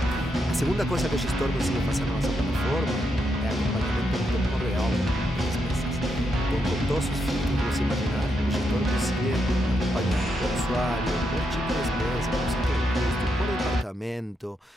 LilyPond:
<<
  \new Staff \with { instrumentName = "Distorted electric guitar" } { \clef bass \time 4/4 \key e \major \tempo 4 = 190 <e gis b e'>4. <e gis b e'>2~ <e gis b e'>8 | <fis, cis fis a cis'>4. <fis, cis fis a cis'>2~ <fis, cis fis a cis'>8 | <cis e gis cis'>4. <cis e gis cis'>2~ <cis e gis cis'>8 | <b, fis b dis'>4. <b, fis b dis'>2~ <b, fis b dis'>8 |
<e gis b e'>4. <e gis b e'>2~ <e gis b e'>8 | <fis, cis fis a cis'>4. <fis, cis fis a cis'>2~ <fis, cis fis a cis'>8 | <cis e gis cis'>4. <cis e gis cis'>2~ <cis e gis cis'>8 | <b, fis b dis'>4. <b, fis b dis'>2~ <b, fis b dis'>8 |
r1 | r1 | r1 | }
  \new Staff \with { instrumentName = "Overdriven electric guitar" } { \clef bass \time 4/4 \key e \major <e, b, e>8 <e, b,>8 <e, b,>8 <e, b,>8 <e, b,>8 <e, b,>8 <e, b,>8 <e, b,>8 | <fis, cis fis>8 <fis, cis>8 <fis, cis>8 <fis, cis>8 <fis, cis>8 <fis, cis>8 <fis, cis>8 <fis, cis>8 | <cis gis cis'>8 <cis gis>8 <cis gis>8 <cis gis>8 <cis gis>8 <cis gis>8 <cis gis>8 <cis gis>8 | <b, fis b>8 <b, fis>8 <b, fis>8 <b, fis>8 <b, fis>8 <b, fis>8 <b, fis>8 <b, fis>8 |
<e, b, e>8 <e, b,>8 <e, b,>8 <e, b,>8 <e, b,>8 <e, b,>8 <e, b,>8 <e, b,>8 | <fis, cis fis>8 <fis, cis>8 <fis, cis>8 <fis, cis>8 <fis, cis>8 <fis, cis>8 <fis, cis>8 <fis, cis>8 | <cis gis cis'>8 <cis gis>8 <cis gis>8 <cis gis>8 <cis gis>8 <cis gis>8 <cis gis>8 <cis gis>8 | <b, fis b>8 <b, fis>8 <b, fis>8 <b, fis>8 <b, fis>8 <b, fis>8 <b, fis>8 <b, fis>8 |
<e, b, e>8 <e, b, e>8 <e, b, e>8 <e, b, e>8 <e, b, e>8 <e, b, e>8 <e, b, e>8 <e, b, e>8 | <e, b, e>8 <e, b, e>8 <e, b, e>8 <e, b, e>8 <e, b, e>8 <e, b, e>8 <e, b, e>8 <e, b, e>8 | <b, fis b>8 <b, fis b>8 <b, fis b>8 <b, fis b>8 <b, fis b>8 <b, fis b>8 <b, fis b>8 <b, fis b>8 | }
  \new Staff \with { instrumentName = "Overdriven electric guitar" } { \clef bass \time 4/4 \key e \major <e, b, e>8 <e, b,>8 <e, b,>8 <e, b,>8 <e, b,>8 <e, b,>8 <e, b,>8 <e, b,>8 | <fis, cis fis>8 <fis, cis>8 <fis, cis>8 <fis, cis>8 <fis, cis>8 <fis, cis>8 <fis, cis>8 <fis, cis>8 | <cis gis cis'>8 <cis gis>8 <cis gis>8 <cis gis>8 <cis gis>8 <cis gis>8 <cis gis>8 <cis gis>8 | <b, fis b>8 <b, fis>8 <b, fis>8 <b, fis>8 <b, fis>8 <b, fis>8 <b, fis>8 <b, fis>8 |
<e, b, e>8 <e, b,>8 <e, b,>8 <e, b,>8 <e, b,>8 <e, b,>8 <e, b,>8 <e, b,>8 | <fis, cis fis>8 <fis, cis>8 <fis, cis>8 <fis, cis>8 <fis, cis>8 <fis, cis>8 <fis, cis>8 <fis, cis>8 | <cis gis cis'>8 <cis gis>8 <cis gis>8 <cis gis>8 <cis gis>8 <cis gis>8 <cis gis>8 <cis gis>8 | <b, fis b>8 <b, fis>8 <b, fis>8 <b, fis>8 <b, fis>8 <b, fis>8 <b, fis>8 <b, fis>8 |
<e, b, e>8 <e, b, e>8 <e, b, e>8 <e, b, e>8 <e, b, e>8 <e, b, e>8 <e, b, e>8 <e, b, e>8 | <e, b, e>8 <e, b, e>8 <e, b, e>8 <e, b, e>8 <e, b, e>8 <e, b, e>8 <e, b, e>8 <e, b, e>8 | <b, fis b>8 <b, fis b>8 <b, fis b>8 <b, fis b>8 <b, fis b>8 <b, fis b>8 <b, fis b>8 <b, fis b>8 | }
  \new Staff \with { instrumentName = "Sub bass" } { \clef bass \time 4/4 \key e \major e,,8 e,,8 cis,8 e,,8 e,,8 e,,8 e,,8 f,,8 | fis,,8 fis,,8 e,8 fis,,8 fis,,8 fis,,8 fis,,8 cis,8 | cis,8 cis,8 b,8 cis,8 cis,8 cis,8 cis,8 gis,8 | b,,8 b,,8 a,8 b,,8 b,,8 b,,8 b,,8 fis,8 |
e,,8 e,,8 cis,8 e,,8 e,,8 e,,8 e,,8 gis,,8 | fis,,8 fis,,8 e,8 fis,,8 fis,,8 fis,,8 fis,,8 cis,8 | cis,8 cis,8 b,8 cis,8 cis,8 cis,8 cis,8 gis,8 | b,,8 b,,8 a,8 b,,8 b,,8 b,,8 b,,8 fis,8 |
e,,8 e,,8 e,,8 e,,8 e,,4 e,,8 e,,8 | e,,8 e,,8 e,,8 e,,8 e,,4 e,,8 e,,8 | b,,8 b,,8 b,,8 b,,8 b,,4 b,,8 b,,8 | }
  \new DrumStaff \with { instrumentName = "Drums" } \drummode { \time 4/4 <cymc bd>4 <cymc sn>8 bd8 <cymc bd>4 <cymc sn>8 bd8 | <cymc bd>4 <cymc sn>8 bd8 <cymc bd>4 <cymc sn>8 bd8 | <cymc bd>4 <cymc sn>8 bd8 <cymc bd>4 <cymc sn>8 bd8 | <cymc bd>4 <cymc sn>8 bd8 <cymc bd>4 sn8 sn8 |
<cymc bd>4 <cymc sn>8 bd8 <cymc bd>4 <cymc sn>8 bd8 | <cymc bd>4 <cymc sn>8 bd8 <cymc bd>4 <cymc sn>8 bd8 | <cymc bd>4 <cymc sn>8 bd8 <cymc bd>4 <cymc sn>8 bd8 | <bd sn>8 sn8 r8 sn8 <bd sn>4 sn8 sn8 |
<cymc bd>4 <cymc sn>8 bd8 <cymc bd>4 <cymc sn>8 bd8 | <cymc bd>4 <cymc sn>8 bd8 <cymc bd>4 <cymc sn>8 bd8 | <cymc bd>4 <cymc sn>8 bd8 <cymc bd>4 <cymc sn>8 bd8 | }
>>